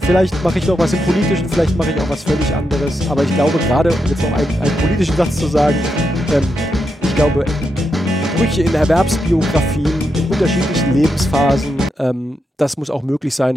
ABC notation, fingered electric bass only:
X:1
M:4/4
L:1/16
Q:"Swing 16ths" 1/4=101
K:F#m
V:1 name="Fingered electric bass" clef=bass
F,,,2 z E,,,2 C,,3 B,,,2 F,,,3 C,, z C,, | E,,,2 z C,,2 F,,3 E,,,4 F,,, z A,,,2 | F,,,2 z E,,,2 C,,3 B,,,2 F,,,3 C,, z C,, | E,,,2 z C,,2 F,,3 E,,,4 F,,, z A,,,2 |
F,,,2 z E,,,2 C,,3 B,,,2 F,,,3 C,, z C,, |]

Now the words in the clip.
Vielleicht mache ich noch was im Politischen, vielleicht mache ich auch was völlig anderes. Aber ich glaube, gerade, um jetzt noch ein, einen politischen Satz zu sagen, ähm, ich glaube, Brüche in Erwerbsbiografien, in unterschiedlichen Lebensphasen, ähm, das muss auch möglich sein.